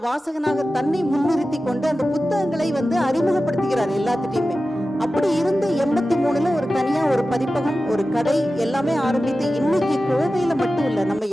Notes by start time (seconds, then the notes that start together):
0.46 C3 G4
0.65 D#3
0.85 G3
1.05 C4
1.24 D#4 F4
1.43 C4 D#4
1.63 G3
1.83 D#3
2.02 C3 D4
2.22 F3
2.41 G#3
2.60 A#3
2.80 A#3 D4
2.99 A#3 C4
3.19 G#3 D4
3.38 F3
3.58 C3 G4
3.77 D#3
3.96 G3
4.16 C4
4.36 D#4 F4
4.55 C4 D#4
4.75 G3
4.94 D#3
5.14 C3 D4
5.33 F3
5.52 G3
5.72 A#3
5.91 A#3 D4
6.11 A#3 F4
6.31 G3
6.50 F3
6.70 C3 G4
6.89 D#3
7.08 G3
7.28 C4
7.47 D#4 F4
7.67 C4 D#4
7.86 G3
8.06 D#3
8.25 C3 D4
8.45 F3
8.64 G#3
8.84 A#3
9.03 A#3 D4
9.23 A#3 C4
9.42 G#3 D4
9.62 F3
9.81 C3 G4
10.00 D#3
10.20 G3
10.40 C4
10.59 D#4 F4
10.78 C4 D#4
10.98 G3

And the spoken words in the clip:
வாசகனாக தன்னை முன்னிறுத்தி கொண்டு அந்த புத்தகங்களை வந்து அறிமுகப்படுத்துகிறார் எல்லாத்துட்டையுமே. அப்படி இருந்து எண்பத்தி மூணுல ஒரு தனியா ஒரு பதிப்பகம் ஒரு கடை எல்லாமே ஆரம்பித்து இன்னைக்கு கோவையில மட்டும் இல்லை நம்ம